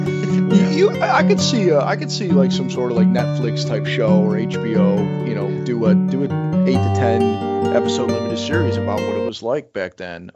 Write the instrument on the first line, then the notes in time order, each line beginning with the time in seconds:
steel-string acoustic guitar
Already playing: D3 F#3
0.06 F#4
0.30 F#3
0.50 F#3 A#4
0.75 F#4
0.94 C5
1.19 F#3
1.38 D3 D5
2.30 F#3
2.53 F#4
2.75 F#4
2.96 F#3
3.18 D3 D5
3.41 F#4
3.64 F#4
3.86 F#4
4.07 F#3
4.30 F#4
4.54 A#4
4.74 F#3
4.97 D3 A4
5.20 F#4
5.41 F#4
5.85 F#3
6.08 D5
6.30 D#3
6.52 F#3
6.74 G2 G4
6.96 D4
7.20 G4
7.41 A#3
7.62 A#3 A#4
7.85 A#3
8.09 D5
8.30 A#3
8.51 G2 A#4
8.74 A#3
8.97 C5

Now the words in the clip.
You, Yeah. you I I could see uh, I could see like some sort of like Netflix type show or HBO, you know, Yeah. do a do a eight to ten episode limited series about what it was like back then.